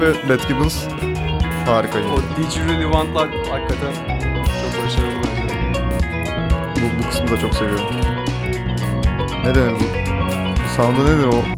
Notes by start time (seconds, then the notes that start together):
Already playing: D#3 A#4
0.13 E4 B4, closed hi-hat
0.25 F#4 A#4
0.39 F#3 A#4, closed hi-hat
0.63 D#2 B2 B4, kick, snare, closed hi-hat
0.76 D#3 C#5
0.89 C#3, closed hi-hat
1.01 D#2 F#4
1.15 D#3 G#4, closed hi-hat
1.28 A#4
1.40 E2 E3 C#4 B4, kick, closed hi-hat
1.45 G#4
1.66 G#4 E5, closed hi-hat
1.79 C#5
1.92 E3 A#4, closed hi-hat
2.05 B4
2.16 E2 C#4, kick, snare, closed hi-hat
2.30 E3 C#5
2.42 B2 B4, closed hi-hat
2.55 E2 C#5
2.68 G#4 B4, closed hi-hat
2.93 E2 A#4, kick, closed hi-hat
3.18 G#4 B4, closed hi-hat
3.32 A#4
3.44 E3 A#4, closed hi-hat
3.69 E2 C#4 B4, kick, snare, closed hi-hat
3.82 E3 C#5
3.94 B2, closed hi-hat
4.08 C2 F#4
4.20 G#4, closed hi-hat
4.35 B4
4.46 B1 B2 D#4 C#5, kick, crash
4.72 A#3 A#4, closed hi-hat
4.85 B2 A#4
4.97 F#3, kick, closed hi-hat
5.12 B4
5.22 B1 D#4 C#5, snare, closed hi-hat
5.36 F#4
5.48 F#2 A#3 A#4, closed hi-hat
5.61 B1 B4
5.74 D#4 C#5, closed hi-hat
5.99 E2 G#4, kick, closed hi-hat
6.12 B4
6.25 C#4 D#5, closed hi-hat
6.37 E3 E5
6.50 E3 C#5, kick, closed hi-hat
6.64 A#4
6.75 E2 G#4, snare, closed hi-hat
6.89 B4
7.02 B2 C#4, closed hi-hat
7.13 E2 C#5
7.27 G#4 E5, closed hi-hat
7.42 B4
7.52 B1 B2 F#3 A#3 D#4 C#5, kick, closed hi-hat
7.56 F#4
7.77 A#3 A#4, closed hi-hat
7.90 B2 A#4
8.02 F#3, kick, closed hi-hat
8.17 B4
8.27 B1 C#5, snare, closed hi-hat
8.31 B2
8.43 F#4
8.53 A#2 A#4, closed hi-hat
8.66 B1 B4
8.77 G#2 C#5, closed hi-hat
9.03 F#1 F#2 C#4, kick, closed hi-hat
9.19 B4
9.28 D#5, closed hi-hat
9.32 A#3
9.43 F#2 E5
9.54 F#3 C#5, kick, closed hi-hat
9.68 A#4
9.80 F#1 B3, snare, closed hi-hat
9.94 C#4 B4
10.06 C#3 A#3, closed hi-hat
10.18 F#2 C#5
10.31 C#4 E5, closed hi-hat
10.45 B4
10.56 B1 B2 F#3 A#3 D#4 C#5, kick, closed hi-hat
10.60 F#4
10.82 A#3 A#4, closed hi-hat
10.94 B2 A#4
11.07 F#3, kick, closed hi-hat
11.19 B4
11.32 B1 D#4 C#5, snare, closed hi-hat
11.45 F#4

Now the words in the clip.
ve Bad Gibbons harika yine. O Did You Really Want'lar hakikaten çok başarılı bence de. Bu, bu kısmı da çok seviyorum. Ne denir bu? Bu sound'a ne denir o